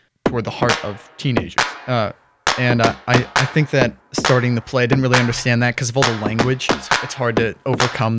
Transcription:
0.26 kick
0.62 kick
0.70 clap
1.37 kick
1.59 clap
2.48 clap
2.70 kick
2.85 kick, clap
3.15 kick, clap
3.37 clap
3.81 kick
4.18 kick
4.26 clap
4.92 kick
5.15 clap
6.03 clap
6.26 kick
6.40 kick, clap
6.70 kick, clap
6.92 clap
7.37 kick
7.73 kick
7.81 clap

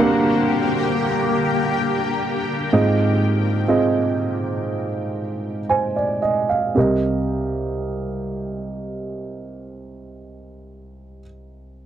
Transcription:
Already playing: G2 D3 A#3 G4 D5
0.00 A#3 D4 G4 A#4
2.73 G#2 C4 F4 G#4 D#5
3.68 C4 F4 G#4 D#5
5.69 C5 G#5
5.96 D5
6.22 D#5
6.49 F5
6.75 C2 C4 G4 A#4
6.79 D#5

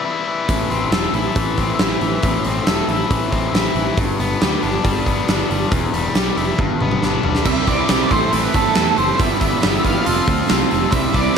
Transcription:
Already playing: E3 G3 G4
0.05 E4
0.27 E3
0.49 A1 A2, kick, open hi-hat
0.70 A1 C4, open hi-hat
0.91 E1 A4, snare, open hi-hat
1.13 A1 E4, open hi-hat
1.36 A1 E3, kick, open hi-hat
1.58 A1 C4, kick, open hi-hat
1.79 A1 E4, snare, open hi-hat
2.01 A1 E3, open hi-hat
2.23 A1 A2, kick, open hi-hat
2.44 A1 C4, open hi-hat
2.67 E1 A4, snare, open hi-hat
2.88 A1 E4, open hi-hat
3.11 A1 E3, kick, open hi-hat
3.32 A1 C4, kick, open hi-hat
3.53 A1 E4, snare, open hi-hat
3.75 A1 E3, open hi-hat
3.97 G1 G2, kick, open hi-hat
4.19 G1 B3, open hi-hat
4.41 D2 G4, snare, open hi-hat
4.63 G1 D4, open hi-hat
4.84 G1 G3, kick, open hi-hat
5.06 G1 B3, kick, open hi-hat
5.28 G1 D4, snare, open hi-hat
5.50 G1 G3, open hi-hat
5.72 E1 E2, kick, open hi-hat
5.94 E1 G3, open hi-hat
6.15 B1 G4, snare, open hi-hat
6.37 F1 E4, open hi-hat
6.58 G1 G2, kick, high tom
6.81 G1 B3, mid tom
6.91 mid tom
7.02 G1 D4, snare
7.23 B1 G3, floor tom
7.35 snare
7.45 C2 C3 E3 G3 C4 E4 G4 E5, kick, crash
7.66 C2 C3 E3 G3 C4 E4 G4 D5, kick, open hi-hat
7.77 G3 C4 E4
7.89 B1 C3 E3 G3 C4 E4 G4, snare, open hi-hat
7.98 G3 C4 E4
8.10 A1 A2 E3 A3 B3 C4 E4 A4 C5, kick, open hi-hat
8.32 A1 A2 E3 A3 C4 E4 A4 B4, open hi-hat
8.42 B3 C4 E4
8.54 G1 A2 E3 A3 B3 C4 E4 A4, kick, open hi-hat
8.63 C4 E4
8.75 E2 A2 E3 A3 B3 C4 E4 A4, snare, open hi-hat
8.97 F#1 A2 E3 A3 B3 C4 E4 A4 C5, open hi-hat
9.07 B3 C4 E4
9.18 G1 E2 B2 E3 G3 B3 E4 G4 E5, kick, open hi-hat
9.40 G1 E2 B2 E3 G3 B3 E4 G4, kick, open hi-hat
9.49 B3 E4 G4
9.62 G1 E2 B2 E3 G3 B3 E4 G4, snare, open hi-hat
9.72 B3 E4 G4
9.83 G1 E2 B2 E3 G3 B3 E4 G4 F5, kick, open hi-hat
9.93 B3 E4 G4
10.04 F1 F2 C3 F3 A3 C4 F4 A4, open hi-hat
10.15 F3 A3 C4 F4
10.26 D2 F2 C3 F3 A3 C4 F4 A4, kick, open hi-hat
10.36 F3 A3 C4 F4
10.47 F2 C3 F3 A3 C4 F4 A4, snare, open hi-hat
10.51 C2
10.70 F1 F2 C3 F3 A3 C4 F4 A4, open hi-hat
10.92 C2 C3 E3 G3 C4 E4 G4 E5, kick, open hi-hat
11.12 C2 C3 E3 G3 C4 E4 G4 D5, kick, open hi-hat
11.24 G3 C4 E4
11.34 C3

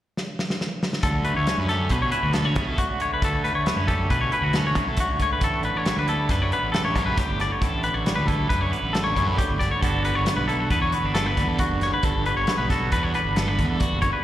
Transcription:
0.17 snare
0.39 snare
0.50 snare
0.61 snare
0.83 snare
0.93 snare
1.03 D2 D3 A4, kick, closed hi-hat
1.25 A3 B4, closed hi-hat
1.36 D2 C#5
1.47 C#4, snare, closed hi-hat
1.58 F#2 B4
1.69 G4 A4, snare, closed hi-hat
1.89 B2 C#4 B4, kick, closed hi-hat
2.02 C#5
2.12 E4 B4, closed hi-hat
2.23 D2 F#4
2.33 B3 A4, snare, closed hi-hat
2.45 C#4 C#5
2.56 B2 A3, kick, closed hi-hat
2.67 A4
2.77 D3 F#4, kick, closed hi-hat
2.88 C#2
3.00 A3 C#5, closed hi-hat
3.14 B4
3.22 D2 D3 A4, kick, closed hi-hat
3.44 A3 B4, closed hi-hat
3.54 D2 C#5
3.66 B3, snare, closed hi-hat
3.76 F#2 C#4 B4
3.88 G4 A4, kick, closed hi-hat
4.10 B2 C#4 B4, kick, closed hi-hat
4.21 C#5
4.32 E4 B4, closed hi-hat
4.41 D2 F#4
4.53 C#4 A4, snare, closed hi-hat
4.67 C#5
4.75 B2 A3, kick, closed hi-hat
4.88 A4
4.97 D3 F#4, kick, closed hi-hat
5.08 C#2
5.20 A3 C#5, kick, closed hi-hat
5.33 B4
5.40 A1 A2 A4, kick, closed hi-hat
5.62 D3 B4, closed hi-hat
5.75 A1 C#5
5.86 G3, snare, closed hi-hat
5.95 D2 B4
6.07 E4 A4, closed hi-hat
6.29 F#2 G3 B4, kick, snare, closed hi-hat
6.42 C#5
6.52 B3 B4, closed hi-hat
6.61 A1
6.72 G3 A4, snare, closed hi-hat
6.85 C#5
6.94 F#2 D3, kick, closed hi-hat
7.06 B4
7.17 A2 G4, kick, snare, closed hi-hat
7.28 G1
7.40 D3 D5, snare, closed hi-hat
7.52 C#5
7.61 A1 A2 A4, kick, closed hi-hat
7.83 D3 B4, closed hi-hat
7.94 A1 C#5
8.06 G3, snare, closed hi-hat
8.16 D2 B4
8.27 E4 A4, kick, closed hi-hat
8.49 F#2 G3 B4, kick, closed hi-hat
8.61 C#5
8.71 B3 B4, closed hi-hat
8.83 A1
8.93 G3 A4, snare, closed hi-hat
9.04 C#5
9.16 F#2 D3, kick, closed hi-hat
9.27 B4
9.36 A2 G4, kick, closed hi-hat
9.48 G1
9.59 D3 D5, kick, snare, closed hi-hat
9.71 C#5
9.81 G1 G2 D3 B3 D4 F#4 A4, kick, closed hi-hat
10.03 D3 B4, closed hi-hat
10.15 G1 C#5
10.26 B3, snare, closed hi-hat
10.36 B1 B4
10.48 E4 A4, closed hi-hat
10.60 F#4
10.70 E2 B3 B4, kick, closed hi-hat
10.82 C#5
10.92 B3 B4, closed hi-hat
11.03 G1 D4
11.14 B3 A4, snare, closed hi-hat
11.26 B4
11.37 E2 D3, kick, closed hi-hat
11.48 A4
11.58 G2 F#4, kick, closed hi-hat
11.69 F#1
11.81 D3 C#5, snare, closed hi-hat
11.94 B4
12.03 G1 G2 A4, kick, closed hi-hat
12.26 D3 B4, closed hi-hat
12.36 G1 C#5
12.47 B3, snare, closed hi-hat
12.58 B1 B4
12.70 F#4 A4, kick, snare, closed hi-hat
12.92 E2 B3 B4, kick, closed hi-hat
13.03 C#5
13.14 D4 B4, closed hi-hat
13.25 G1
13.36 B3 A4, snare, closed hi-hat
13.48 B4
13.59 E2 D3, kick, closed hi-hat
13.70 A4
13.80 G2 F#4, kick, closed hi-hat
13.92 F#1
14.02 F#2 C#5, kick, closed hi-hat
14.13 B4

